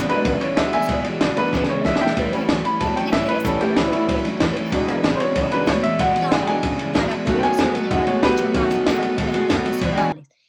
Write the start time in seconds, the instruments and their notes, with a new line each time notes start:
0.08 clean electric guitar E2 B2, steel-string acoustic guitar E3 G#3 D4 E4, upright piano F#3 G#3 D4 B4, muted upright bass stroke, ride
0.24 upright bass B1, clean electric guitar E2 C#3, steel-string acoustic guitar E3 G#3 D4 E4, kick, snare, ride
0.40 clean electric guitar E2 C#3, steel-string acoustic guitar E3 G#3 D4 E4, upright piano C#5, snare, ride
0.56 upright bass C#2, steel-string acoustic guitar E2 B2 E3 G#3 D4 E4, clean electric guitar E2 B2, upright piano F#3 G#3 D4 E5, kick, snare, ride
0.71 clean electric guitar E2 B2, upright bass E2, steel-string acoustic guitar E3 G#3 D4 E4, upright piano E5 G#5, ride
0.87 upright bass E1, steel-string acoustic guitar E2 B2 E3 G#3 D4 E4, clean electric guitar E2 B2, kick, snare, ride
1.04 clean electric guitar E2 B2, steel-string acoustic guitar E3 G#3 D4 E4, snare, ride
1.21 upright bass G#1, steel-string acoustic guitar E2 B2 E3 G#3 D4 E4, clean electric guitar E2 C#3, snare, ride
1.36 clean electric guitar E2 B2, steel-string acoustic guitar E3 G#3 D4 E4, upright piano F#3 G#3 D4 B4, ride
1.51 upright bass G#1, clean electric guitar E2 C#3, steel-string acoustic guitar E3 G#3 D4 E4, kick, snare
1.63 snare
1.68 clean electric guitar E2 C#3, steel-string acoustic guitar E3 G#3 D4 E4, upright piano C#5, muted upright bass stroke
1.84 upright bass B1, steel-string acoustic guitar E2 B2 E3 G#3 D4 E4, clean electric guitar E2 B2, upright piano E5, kick, snare
1.96 snare
2.00 clean electric guitar E2 B2, steel-string acoustic guitar E3 G#3 D4 E4, upright piano E5 G5, muted upright bass stroke
2.06 snare
2.16 upright bass A1, steel-string acoustic guitar A2 E3 G3 C#4 E4, clean electric guitar A2 E3, kick, snare, ride
2.32 clean electric guitar A2 E3, upright piano G3 B3 C#4, steel-string acoustic guitar G3 C#4 E4, muted upright bass stroke, snare, ride
2.48 upright bass D2, steel-string acoustic guitar A2 E3 G3 C#4 E4, clean electric guitar A2 F#3, snare, ride
2.64 clean electric guitar A2 E3, steel-string acoustic guitar G3 C#4 E4, upright piano B5, muted upright bass stroke, ride
2.80 upright bass E2, clean electric guitar A2 F#3, steel-string acoustic guitar E3 G3 C#4 E4, upright piano A5, kick, snare, ride
2.96 clean electric guitar A2 F#3, steel-string acoustic guitar G3 C#4 E4, upright piano G5, snare, ride
3.12 upright bass F#2, clean electric guitar A2 E3, steel-string acoustic guitar A2 E3 G3 C#4 E4, upright piano E5, kick, snare, ride
3.28 clean electric guitar A2 E3, steel-string acoustic guitar G3 C#4 E4, upright piano B4, ride
3.44 upright bass A1, clean electric guitar A2 E3, steel-string acoustic guitar A2 E3 G3 C#4 E4, upright piano G3 B3 C#4 A4, kick, snare, ride
3.60 clean electric guitar A2 E3, steel-string acoustic guitar G3 C#4 E4, upright piano G4, snare, ride
3.76 upright bass C#2, steel-string acoustic guitar A2 E3 G3 C#4 E4, clean electric guitar A2 F#3, upright piano E4, snare, ride
3.92 clean electric guitar A2 E3, upright piano G3 B3 C#4 E4, steel-string acoustic guitar G3 C#4 E4, muted upright bass stroke, ride
4.08 upright bass C#2, clean electric guitar A2 F#3, steel-string acoustic guitar E3 G3 C#4 E4, kick, ride
4.24 clean electric guitar A2 F#3, steel-string acoustic guitar G3 C#4 E4, muted upright bass stroke, snare, ride
4.40 upright bass E2, clean electric guitar A2 E3, steel-string acoustic guitar A2 E3 G3 C#4 E4, kick, snare, ride
4.56 clean electric guitar A2 E3, steel-string acoustic guitar G3 C#4 E4, ride
4.71 upright bass E1, clean electric guitar E2 B2, steel-string acoustic guitar E2 B2 E3 G#3 D4 E4, upright piano F#3 G#3 D4, kick, ride
4.87 clean electric guitar E2 B2, steel-string acoustic guitar E3 G#3 D4 E4, snare, ride
5.03 upright bass A1, steel-string acoustic guitar E2 B2 E3 G#3 D4 E4, clean electric guitar E2 C#3, snare, ride
5.15 steel-string acoustic guitar E4, upright piano C5
5.20 clean electric guitar E2 B2, steel-string acoustic guitar E3 G#3 D4, upright piano C#5, ride
5.34 upright bass B1, clean electric guitar E2 C#3, steel-string acoustic guitar E3 G#3 D4 E4, kick, snare, ride
5.51 clean electric guitar E2 C#3, steel-string acoustic guitar E3 G#3 D4 E4, upright piano F#3 G#3 D4 B4, ride
5.67 upright bass C#2, steel-string acoustic guitar E2 B2 E3 G#3 D4 E4, clean electric guitar E2 B2, upright piano C#5, kick, snare, ride
5.83 clean electric guitar E2 B2, upright bass E2, steel-string acoustic guitar E3 G#3 D4 E4, upright piano E5, ride
5.98 upright bass E1, steel-string acoustic guitar E2 B2 E3 G#3 D4 E4, clean electric guitar E2 B2, upright piano F#5, kick, snare, ride
6.14 clean electric guitar E2 B2, steel-string acoustic guitar E3 G#3 D4 E4, muted upright bass stroke, ride
6.31 upright bass G#1, steel-string acoustic guitar E2 B2 E3 G#3 D4 E4, clean electric guitar E2 C#3, upright piano G#5, snare, ride
6.42 upright piano F#3 G5, steel-string acoustic guitar E4
6.46 clean electric guitar E2 B2, steel-string acoustic guitar E3 G#3 D4, upright piano G#3 D4 G#5, ride
6.62 upright bass G#1, clean electric guitar E2 C#3, steel-string acoustic guitar E3 G#3 D4 E4, kick, snare, ride
6.78 clean electric guitar E2 C#3, steel-string acoustic guitar E3 G#3 D4 E4, muted upright bass stroke, ride
6.93 upright bass A1, steel-string acoustic guitar E2 B2 E3 G#3 D4 E4, clean electric guitar E2 B2, kick, snare, ride
7.10 clean electric guitar E2 B2, steel-string acoustic guitar E3 G#3 D4 E4, ride
7.25 upright bass B1, steel-string acoustic guitar B2 D#3 A3 B3 F#4, clean electric guitar B2 F#3, upright piano D#3 A3 C#4, kick, snare, ride
7.39 steel-string acoustic guitar F#4, upright piano G5, muted upright bass stroke
7.43 clean electric guitar B2 F#3, steel-string acoustic guitar A3 B3, upright piano G#5, snare, ride
7.58 upright bass E2, steel-string acoustic guitar B2 D#3 A3 B3 F#4, clean electric guitar B2 G#3, snare, ride
7.74 clean electric guitar B2 F#3, steel-string acoustic guitar A3 B3 F#4, muted upright bass stroke, ride
7.90 upright bass F#2, clean electric guitar B2 G#3, steel-string acoustic guitar D#3 A3 B3 F#4, upright piano D#3 A3 C#4 F#5, kick, snare, ride
8.06 clean electric guitar B2 G#3, steel-string acoustic guitar A3 B3 F#4, upright piano C#5, muted upright bass stroke, ride
8.22 upright bass G#2, clean electric guitar B2 F#3, steel-string acoustic guitar B2 D#3 A3 B3 F#4, upright piano G4 B4, kick, snare, ride
8.38 clean electric guitar B2 F#3, upright bass B2, steel-string acoustic guitar A3 B3 F#4, ride
8.53 upright bass B1, clean electric guitar B2 F#3, steel-string acoustic guitar B2 D#3 A3 B3, upright piano D#3 A3 C#4, kick, ride
8.57 steel-string acoustic guitar F#4
8.70 clean electric guitar B2 F#3, steel-string acoustic guitar A3 B3 F#4, muted upright bass stroke, snare, ride
8.86 upright bass D#2, clean electric guitar B2 G#3, steel-string acoustic guitar B2 D#3 A3 B3 F#4, snare, ride
9.01 clean electric guitar B2 F#3, steel-string acoustic guitar A3 B3 F#4, muted upright bass stroke, ride
9.17 upright bass D#2, clean electric guitar B2 G#3, steel-string acoustic guitar D#3 A3 B3 F#4, kick, ride
9.33 clean electric guitar B2 G#3, steel-string acoustic guitar A3 B3 F#4, snare, ride
9.48 upright bass F#2, steel-string acoustic guitar B2 D#3 A3 B3 F#4, clean electric guitar B2 F#3, kick, snare, ride
9.65 clean electric guitar B2 F#3, steel-string acoustic guitar A3 B3 F#4, muted upright bass stroke, ride
9.81 upright bass E1, steel-string acoustic guitar E2 B2 E3 G#3 D4 E4, clean electric guitar E2 B2, kick, snare, ride
9.93 upright piano F#3 G5, steel-string acoustic guitar E4
9.97 clean electric guitar E2 B2, steel-string acoustic guitar E3 G#3 D4, upright piano G#3 D4 G#5, muted upright bass stroke, ride